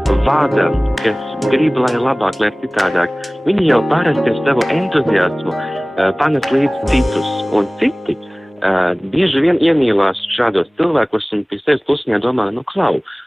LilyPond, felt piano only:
\new Staff \with { instrumentName = "Felt piano" } { \time 4/4 \key aes \major \tempo 4 = 66 << { <g' ees''>16 r2. r8. | r4. des''16 ees''16 ees''16 ees''16 f''16 f''16 g''16 aes''16 r8 | r1 | } \\ { <des aes ees' f' c''>8 <des aes ees' f' c''>8 r8 <des aes ees' fes' f' c''>4. r4 | <ees bes f' g' des''>8 <ees bes f' g' des''>8 r8 <ees bes f' g' bes'>4. r8 <aes, aes g' bes' c''>8~ | <aes, aes g' bes' c''>1 | } >> }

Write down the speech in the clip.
vada, kas grib, lai labāk, lai citādāk, viņi jau parasti ar savu entuziasmu uh, panes līdzi citus un citi. Uh, uh, bieži vien iemīlās šādos cilvēkos un pie sevis klusiņā domā, nu, klau.